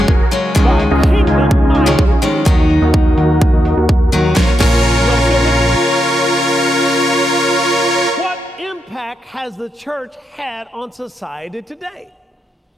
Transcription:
Already playing: steel-string acoustic guitar C#3 F#3 G#3 C#4
0.08 analog synth bass F#1, supersaw synth F#4 G#4 A#4, kick
0.31 steel-string acoustic guitar C#3 F#3 G#3 C#4, open hi-hat
0.55 analog synth bass C#2, steel-string acoustic guitar D#3 F3 G#3 C#4, supersaw synth C#4 D#4 F4 G#4 D#5, kick
0.80 open hi-hat
0.91 analog synth bass C#2, supersaw synth C#4 D#4 F4 G#4 D#5
1.03 kick
1.27 analog synth bass C#2, supersaw synth C#4 D#4 F4 G#4 G#5, open hi-hat
1.51 kick
1.63 analog synth bass C#2, supersaw synth C#4 D#4 F4 G#4 D#5
1.75 open hi-hat
1.86 steel-string acoustic guitar D#3 F3 G#3 C#4
1.99 analog synth bass C#2, supersaw synth C#4 D#4 F4 G#4 C#5, kick
2.22 steel-string acoustic guitar D#3 F3 G#3 C#4, open hi-hat
2.45 analog synth bass D#2, steel-string acoustic guitar D#3 F#3 A#3 D#4, supersaw synth F#4 A#4 D#5, kick
2.70 open hi-hat
2.82 analog synth bass D#2, supersaw synth F#4 A#4 D#5
2.94 kick
3.18 analog synth bass D#2, supersaw synth F#4 A#4 F#5, open hi-hat
3.42 kick
3.53 analog synth bass D#2, supersaw synth F#4 A#4 D#5
3.65 open hi-hat
3.77 analog synth bass D#2, supersaw synth F#4 A#4 F#5
3.89 kick
4.12 analog synth bass D#2, steel-string acoustic guitar D#3 F#3 A#3 D#4, supersaw synth F#4 A#4 F#5, open hi-hat
4.35 analog synth bass A#1, steel-string acoustic guitar C#3 F3 A#3 C#4, supersaw synth F4 A#4 C#5, kick, snare
4.59 analog synth bass A#1, steel-string acoustic guitar C#3 F3 A#3 C#4, supersaw synth F4 A#4 C#5, kick, crash

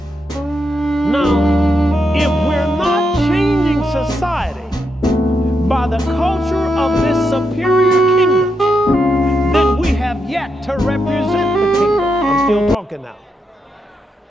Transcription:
Already playing: upright bass D2, upright piano F3 G#3 C4 D4 G4
0.30 brush sweep, snare, hi-hat pedal
0.35 tenor saxophone D4
1.19 upright piano F3 G3
1.24 upright bass D#2, upright piano A#3, brush sweep, snare
1.28 upright piano F4 D5
1.92 tenor saxophone D#4
2.19 brush sweep, snare, hi-hat pedal
2.82 tenor saxophone F4, muted upright bass stroke, snare
3.13 upright bass A#1, tenor saxophone D4, brush sweep, snare
3.81 tenor saxophone D#4
4.09 brush sweep, snare, hi-hat pedal
4.39 upright bass D2
4.71 upright bass C2, snare
5.02 upright bass D2, upright piano E3 A3 B3 C4 F#4, brush sweep, snare
5.99 brush sweep, snare, hi-hat pedal
6.07 tenor saxophone E4
6.93 upright bass A1, upright piano B3 D4 G#4, brush sweep, snare
7.64 tenor saxophone F#4
7.91 brush sweep, snare, hi-hat pedal
8.59 tenor saxophone G#4
8.86 upright bass C#2, upright piano C#3 G#3 C4 C#4 F4, brush sweep
8.93 tenor saxophone F4
9.54 tenor saxophone G#4
9.83 upright bass D2, brush sweep, snare, hi-hat pedal
10.77 upright bass G#1, upright piano G#3 C4 D#4, brush sweep, snare
11.06 tenor saxophone D#4
11.28 tenor saxophone F4
11.55 tenor saxophone G4
11.73 tenor saxophone G#4, brush sweep, snare, hi-hat pedal
11.99 tenor saxophone F4
12.22 tenor saxophone C#4
12.37 snare
12.49 tenor saxophone G#3
12.68 upright bass G1, upright piano F3 G3 A#3 C#4 F4, brush sweep, snare

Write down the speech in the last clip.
Now, if we're not changing society by the culture of this superior kingdom, then we have yet to represent the kingdom. I'm still talking now.